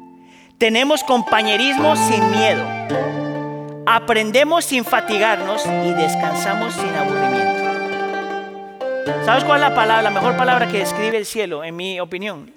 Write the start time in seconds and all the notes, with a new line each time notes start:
0.94 G5
1.02 A5
1.10 G5
1.20 A5
1.25 G4 G5
1.29 G5
1.45 A4 G5
1.51 G4 G5
1.77 A2 A4 A5 C6
1.83 A5
2.22 A4
2.32 G5
2.37 G4
2.63 F5
2.89 D3 D5
2.94 D4
3.35 D4
4.84 F4 F5
4.89 F5
5.05 G5
5.11 F4 F5 G5
5.19 F5
5.40 D4 D5
5.55 D4 D5
5.65 F3 F4 F5
5.95 G5
6.22 F4 F5 G5
6.27 F4 F5
6.38 F4
6.44 F4
6.49 F4 F5
6.61 F4
6.68 F4
6.78 G3 G4 G5
6.87 G4
6.93 G4
6.99 G4
7.08 D4 G4
7.16 G4
7.23 G4
7.31 G4
7.36 G4
7.46 G4
7.55 G4
7.63 G4 A4
7.69 G4
7.76 G4
7.86 G4
7.92 G4 D5
8.00 G4
8.08 G4
8.13 G4
8.22 G4
8.30 G4
8.79 C4 C5 D5
8.84 C5
9.06 D3 D4 D5 F5
9.12 D5
9.31 G4
9.37 F4 F5
9.81 F4
9.93 G4 G5
10.21 F3 F4 F5
10.26 F5
10.30 G5
10.40 F5
10.49 F4 G5
10.54 F5
10.74 F5
10.80 D4 D5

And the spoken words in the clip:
tenemos compañerismo sin miedo aprendemos sin fatigarnos y descansamos sin aburrimiento. ¿Sabes cuál es la palabra, la mejor palabra que describe el cielo, en mi opinión?